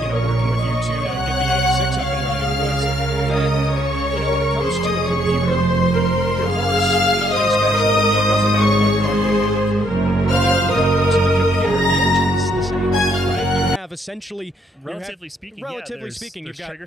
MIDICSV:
0, 0, Header, 1, 6, 480
1, 0, Start_track
1, 0, Key_signature, -5, "minor"
1, 0, Tempo, 955414
1, 554, Tempo, 877193
1, 1043, Time_signature, 3, 2, 24, 8
1, 2954, Tempo, 947867
1, 3434, Tempo, 884956
1, 3914, Tempo, 851064
1, 5834, Tempo, 914634
1, 6314, Tempo, 874636
1, 7475, End_track
2, 0, Start_track
2, 0, Title_t, "Violin section"
2, 0, Program_c, 0, 48
2, 0, Note_on_c, 0, 87, 82
2, 54, Note_off_c, 0, 87, 0
2, 72, Note_on_c, 0, 85, 87
2, 550, Note_on_c, 0, 90, 112
2, 555, Note_off_c, 0, 85, 0
2, 1041, Note_off_c, 0, 90, 0
2, 1051, Note_on_c, 0, 89, 102
2, 1766, Note_off_c, 0, 89, 0
2, 1770, Note_on_c, 0, 87, 95
2, 1998, Note_off_c, 0, 87, 0
2, 2011, Note_on_c, 0, 85, 96
2, 2479, Note_off_c, 0, 85, 0
2, 2479, Note_on_c, 0, 84, 119
2, 2596, Note_off_c, 0, 84, 0
2, 2602, Note_on_c, 0, 87, 102
2, 2717, Note_off_c, 0, 87, 0
2, 2724, Note_on_c, 0, 85, 104
2, 2961, Note_off_c, 0, 85, 0
2, 2968, Note_on_c, 0, 84, 97
2, 3441, Note_on_c, 0, 89, 127
2, 3442, Note_off_c, 0, 84, 0
2, 3919, Note_off_c, 0, 89, 0
2, 3921, Note_on_c, 0, 87, 127
2, 4625, Note_off_c, 0, 87, 0
2, 4638, Note_on_c, 0, 85, 124
2, 4868, Note_on_c, 0, 84, 103
2, 4878, Note_off_c, 0, 85, 0
2, 5349, Note_off_c, 0, 84, 0
2, 5589, Note_on_c, 0, 89, 126
2, 5817, Note_off_c, 0, 89, 0
2, 5833, Note_on_c, 0, 87, 101
2, 6315, Note_off_c, 0, 87, 0
2, 6318, Note_on_c, 0, 94, 127
2, 6792, Note_off_c, 0, 94, 0
2, 7021, Note_on_c, 0, 92, 116
2, 7134, Note_off_c, 0, 92, 0
2, 7142, Note_on_c, 0, 89, 101
2, 7264, Note_off_c, 0, 89, 0
2, 7264, Note_on_c, 0, 90, 119
2, 7475, Note_off_c, 0, 90, 0
2, 7475, End_track
3, 0, Start_track
3, 0, Title_t, "Violin section"
3, 0, Program_c, 1, 48
3, 0, Note_on_c, 1, 75, 89
3, 54, Note_off_c, 1, 75, 0
3, 67, Note_on_c, 1, 73, 69
3, 550, Note_on_c, 1, 78, 112
3, 553, Note_off_c, 1, 73, 0
3, 1031, Note_off_c, 1, 78, 0
3, 1041, Note_on_c, 1, 77, 84
3, 1760, Note_on_c, 1, 75, 79
3, 1761, Note_off_c, 1, 77, 0
3, 1998, Note_off_c, 1, 75, 0
3, 2002, Note_on_c, 1, 73, 99
3, 2475, Note_off_c, 1, 73, 0
3, 2481, Note_on_c, 1, 72, 92
3, 2595, Note_off_c, 1, 72, 0
3, 2596, Note_on_c, 1, 75, 85
3, 2714, Note_off_c, 1, 75, 0
3, 2714, Note_on_c, 1, 73, 90
3, 2956, Note_off_c, 1, 73, 0
3, 2957, Note_on_c, 1, 72, 87
3, 3436, Note_off_c, 1, 72, 0
3, 3445, Note_on_c, 1, 77, 120
3, 3918, Note_on_c, 1, 75, 112
3, 3921, Note_off_c, 1, 77, 0
3, 4639, Note_off_c, 1, 75, 0
3, 4645, Note_on_c, 1, 73, 94
3, 4877, Note_off_c, 1, 73, 0
3, 4882, Note_on_c, 1, 72, 103
3, 5356, Note_off_c, 1, 72, 0
3, 5602, Note_on_c, 1, 77, 113
3, 5824, Note_off_c, 1, 77, 0
3, 5840, Note_on_c, 1, 75, 85
3, 6309, Note_off_c, 1, 75, 0
3, 6322, Note_on_c, 1, 82, 119
3, 6794, Note_off_c, 1, 82, 0
3, 7024, Note_on_c, 1, 80, 112
3, 7135, Note_off_c, 1, 80, 0
3, 7138, Note_on_c, 1, 77, 85
3, 7260, Note_off_c, 1, 77, 0
3, 7270, Note_on_c, 1, 78, 98
3, 7475, Note_off_c, 1, 78, 0
3, 7475, End_track
4, 0, Start_track
4, 0, Title_t, "Viola section"
4, 0, Program_c, 2, 48
4, 61, Note_on_c, 2, 70, 68
4, 299, Note_on_c, 2, 75, 73
4, 307, Note_off_c, 2, 70, 0
4, 543, Note_off_c, 2, 75, 0
4, 546, Note_on_c, 2, 73, 68
4, 1036, Note_off_c, 2, 73, 0
4, 1042, Note_on_c, 2, 73, 79
4, 1280, Note_off_c, 2, 73, 0
4, 1281, Note_on_c, 2, 68, 74
4, 1518, Note_off_c, 2, 68, 0
4, 1522, Note_on_c, 2, 70, 74
4, 1989, Note_on_c, 2, 73, 75
4, 1998, Note_off_c, 2, 70, 0
4, 2230, Note_off_c, 2, 73, 0
4, 2233, Note_on_c, 2, 70, 85
4, 2470, Note_on_c, 2, 68, 91
4, 2472, Note_off_c, 2, 70, 0
4, 2951, Note_on_c, 2, 72, 93
4, 2954, Note_off_c, 2, 68, 0
4, 3186, Note_off_c, 2, 72, 0
4, 3192, Note_on_c, 2, 70, 84
4, 3435, Note_off_c, 2, 70, 0
4, 3438, Note_on_c, 2, 68, 88
4, 3912, Note_on_c, 2, 72, 92
4, 3917, Note_off_c, 2, 68, 0
4, 4152, Note_off_c, 2, 72, 0
4, 4159, Note_on_c, 2, 70, 92
4, 4391, Note_on_c, 2, 72, 88
4, 4398, Note_off_c, 2, 70, 0
4, 4633, Note_off_c, 2, 72, 0
4, 4637, Note_on_c, 2, 68, 98
4, 5352, Note_on_c, 2, 70, 90
4, 5354, Note_off_c, 2, 68, 0
4, 5588, Note_off_c, 2, 70, 0
4, 5592, Note_on_c, 2, 72, 107
4, 5829, Note_on_c, 2, 70, 110
4, 5836, Note_off_c, 2, 72, 0
4, 6313, Note_off_c, 2, 70, 0
4, 6319, Note_on_c, 2, 68, 90
4, 6555, Note_on_c, 2, 66, 88
4, 6559, Note_off_c, 2, 68, 0
4, 7264, Note_off_c, 2, 66, 0
4, 7267, Note_on_c, 2, 70, 93
4, 7475, Note_off_c, 2, 70, 0
4, 7475, End_track
5, 0, Start_track
5, 0, Title_t, "Cello section"
5, 0, Program_c, 3, 48
5, 0, Note_on_c, 3, 46, 72
5, 535, Note_off_c, 3, 46, 0
5, 554, Note_on_c, 3, 48, 64
5, 1043, Note_off_c, 3, 48, 0
5, 1043, Note_on_c, 3, 49, 79
5, 2472, Note_on_c, 3, 41, 88
5, 2473, Note_off_c, 3, 49, 0
5, 3435, Note_off_c, 3, 41, 0
5, 3438, Note_on_c, 3, 42, 78
5, 3917, Note_off_c, 3, 42, 0
5, 3919, Note_on_c, 3, 44, 94
5, 5352, Note_on_c, 3, 42, 112
5, 5355, Note_off_c, 3, 44, 0
5, 5779, Note_off_c, 3, 42, 0
5, 5834, Note_on_c, 3, 42, 93
5, 6259, Note_off_c, 3, 42, 0
5, 6315, Note_on_c, 3, 42, 89
5, 6735, Note_off_c, 3, 42, 0
5, 6793, Note_on_c, 3, 42, 97
5, 7209, Note_off_c, 3, 42, 0
5, 7262, Note_on_c, 3, 42, 102
5, 7475, Note_off_c, 3, 42, 0
5, 7475, End_track
6, 0, Start_track
6, 0, Title_t, "Double bass section"
6, 0, Program_c, 4, 48
6, 0, Note_on_c, 4, 34, 80
6, 534, Note_off_c, 4, 34, 0
6, 556, Note_on_c, 4, 36, 73
6, 1041, Note_on_c, 4, 37, 75
6, 1044, Note_off_c, 4, 36, 0
6, 2470, Note_on_c, 4, 29, 86
6, 2472, Note_off_c, 4, 37, 0
6, 3434, Note_off_c, 4, 29, 0
6, 3446, Note_on_c, 4, 30, 81
6, 3921, Note_off_c, 4, 30, 0
6, 3925, Note_on_c, 4, 32, 88
6, 5355, Note_on_c, 4, 30, 107
6, 5358, Note_off_c, 4, 32, 0
6, 5780, Note_off_c, 4, 30, 0
6, 5836, Note_on_c, 4, 30, 93
6, 6260, Note_off_c, 4, 30, 0
6, 6314, Note_on_c, 4, 30, 106
6, 6735, Note_off_c, 4, 30, 0
6, 6791, Note_on_c, 4, 30, 99
6, 7208, Note_off_c, 4, 30, 0
6, 7259, Note_on_c, 4, 30, 95
6, 7475, Note_off_c, 4, 30, 0
6, 7475, End_track
0, 0, End_of_file